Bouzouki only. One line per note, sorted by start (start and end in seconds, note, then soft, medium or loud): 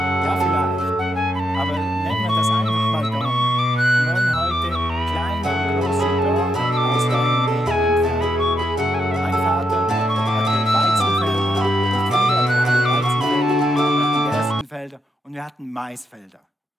0.00 0.20 C#3 medium
0.00 0.22 F#3 medium
0.00 0.23 A3 medium
0.00 0.24 A4 medium
0.21 0.41 C#3 soft
0.21 0.40 F#3 medium
0.21 0.39 A3 medium
0.21 0.39 A4 medium
0.40 0.79 C#3 medium
0.40 0.79 F#3 medium
0.40 0.80 A3 medium
0.40 0.78 A4 medium
0.78 0.99 F#3 medium
0.78 0.98 A3 soft
0.78 0.97 A4 medium
5.43 5.80 C#3 medium
5.43 5.81 F#3 medium
5.43 5.82 A3 medium
5.43 5.82 G#4 medium
5.81 6.00 C#3 medium
5.81 6.00 F#3 medium
5.81 5.99 A3 medium
5.81 5.98 G#4 medium
5.99 6.38 C#3 medium
5.99 6.38 F#3 medium
5.99 6.37 A3 medium
5.99 6.35 G#4 medium
6.36 6.53 F#3 soft
6.36 6.55 A3 soft
6.36 6.55 G#4 medium
6.54 6.91 B2 medium
6.54 6.92 F#3 medium
6.54 6.92 D4 medium
6.54 6.93 A4 medium
6.92 7.11 B2 medium
6.92 7.11 F#3 medium
6.92 7.11 D4 medium
6.92 7.09 A4 medium
7.11 7.49 B2 medium
7.11 7.49 F#3 medium
7.11 7.48 D4 medium
7.11 7.46 A4 medium
7.47 7.66 F#3 soft
7.47 7.67 D4 soft
7.47 7.66 A4 medium
7.66 8.02 B2 medium
7.66 8.03 G#3 medium
7.66 8.03 E4 medium
7.66 8.04 G#4 medium
8.03 8.22 B2 medium
8.03 8.22 G#3 medium
8.03 8.22 E4 medium
8.03 8.21 G#4 medium
8.22 8.60 B2 medium
8.22 8.60 G#3 medium
8.22 8.60 E4 medium
8.22 8.58 G#4 medium
8.59 8.77 G#3 soft
8.59 8.78 E4 soft
8.59 8.78 G#4 medium
8.77 9.13 C#3 medium
8.77 9.15 F#3 medium
8.77 9.15 A3 medium
8.77 9.16 A4 medium
9.14 9.33 C#3 medium
9.14 9.32 F#3 medium
9.14 9.32 A3 medium
9.14 9.31 A4 medium
9.32 9.71 C#3 medium
9.32 9.70 F#3 medium
9.32 9.70 A3 medium
9.32 9.68 A4 medium
9.69 9.89 F#3 soft
9.69 9.89 A3 medium
9.69 9.88 A4 medium
9.89 9.98 A2 medium
9.89 9.98 D3 medium
9.89 9.98 D4 medium
9.89 9.96 E4 medium
9.97 10.18 D3 soft
9.97 10.17 D4 soft
9.97 10.15 E4 medium
10.16 10.25 D3 medium
10.16 10.26 D4 medium
10.16 10.25 E4 medium
10.25 10.44 A2 medium
10.25 10.44 D3 medium
10.25 10.45 D4 medium
10.25 10.45 E4 medium
10.45 10.54 A2 medium
10.45 10.54 D3 medium
10.45 10.54 D4 medium
10.45 10.52 E4 medium
10.53 10.73 D3 soft
10.53 10.72 D4 soft
10.53 10.71 E4 medium
10.72 10.81 D3 soft
10.72 10.82 D4 soft
10.72 10.81 E4 medium
10.81 10.98 A2 medium
10.81 10.99 D3 medium
10.81 11.00 D4 medium
10.81 11.00 E4 medium
10.98 11.08 G2 medium
10.98 11.09 E3 medium
10.98 11.08 B3 medium
10.98 11.05 G4 loud
11.06 11.28 E3 medium
11.06 11.26 B3 medium
11.06 11.25 G4 medium
11.26 11.35 E3 soft
11.26 11.36 B3 soft
11.26 11.36 G4 medium
11.34 11.54 G2 medium
11.34 11.55 E3 medium
11.34 11.55 B3 medium
11.34 11.56 G4 medium
11.55 11.64 G2 medium
11.55 11.65 E3 medium
11.55 11.65 B3 medium
11.55 11.63 G4 medium
11.64 11.84 E3 soft
11.64 11.84 B3 soft
11.64 11.82 G4 medium
11.83 11.92 E3 soft
11.83 11.92 B3 soft
11.83 11.92 G4 soft
11.91 12.10 G2 medium
11.91 12.11 E3 medium
11.91 12.11 B3 medium
11.91 12.12 G4 medium
12.11 12.20 B2 medium
12.11 12.20 D3 medium
12.11 12.20 B3 medium
12.11 12.18 F#4 loud
12.19 12.39 D3 soft
12.19 12.37 B3 medium
12.19 12.36 F#4 medium
12.37 12.47 D3 soft
12.37 12.48 B3 medium
12.37 12.47 F#4 medium
12.47 12.64 B2 medium
12.47 12.65 D3 medium
12.47 12.66 B3 medium
12.47 12.66 F#4 medium
12.65 12.75 B2 medium
12.65 12.75 D3 medium
12.65 12.75 B3 medium
12.65 12.73 F#4 medium
12.74 12.94 D3 soft
12.74 12.93 B3 soft
12.74 12.92 F#4 medium
12.93 13.02 D3 soft
12.93 13.03 B3 soft
12.93 13.03 F#4 medium
13.02 13.20 B2 medium
13.02 13.21 D3 medium
13.02 13.22 B3 medium
13.02 13.22 F#4 medium
13.21 13.30 A2 medium
13.21 13.31 D3 medium
13.21 13.31 A3 medium
13.21 13.29 F#4 medium
13.30 13.51 D3 soft
13.30 13.50 A3 soft
13.30 13.48 F#4 medium
13.49 13.59 D3 soft
13.49 13.59 A3 medium
13.49 13.58 F#4 medium
13.59 13.76 A2 medium
13.59 13.77 D3 medium
13.59 13.77 A3 medium
13.59 13.78 F#4 medium
13.77 13.86 A2 medium
13.77 13.86 D3 medium
13.77 13.86 A3 medium
13.77 13.85 F#4 medium
13.86 14.05 D3 soft
13.86 14.04 A3 soft
13.86 14.02 F#4 medium
14.03 14.13 D3 soft
14.03 14.13 A3 soft
14.03 14.13 F#4 soft
14.13 14.31 A2 medium
14.13 14.32 D3 medium
14.13 14.32 A3 medium
14.13 14.33 F#4 medium
14.32 14.41 A2 medium
14.32 14.42 E3 medium
14.32 14.42 C#4 medium
14.32 14.40 E4 medium
14.41 14.61 E3 soft
14.41 14.59 C#4 medium
14.41 14.58 E4 medium